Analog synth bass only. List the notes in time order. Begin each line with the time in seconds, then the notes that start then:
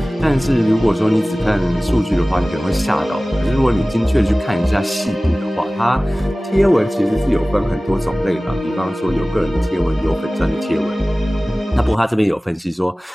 0.20 D#1
0.44 D#1
0.80 D#1
1.40 D#1
1.88 A#1
2.12 G#1
2.36 G#1
2.72 G#1
3.32 G#1
3.80 D#1
4.04 C2
4.28 C2
4.64 C2
5.24 D#2
5.96 G1
6.20 G1
6.56 G1
7.15 G1
7.64 F1
7.88 D#1
8.12 D#1
8.47 D#1
9.08 D#1
9.56 A#1
9.80 G#1
10.04 G#1
10.40 G#1
11.00 G#1
11.48 D#1
11.72 C2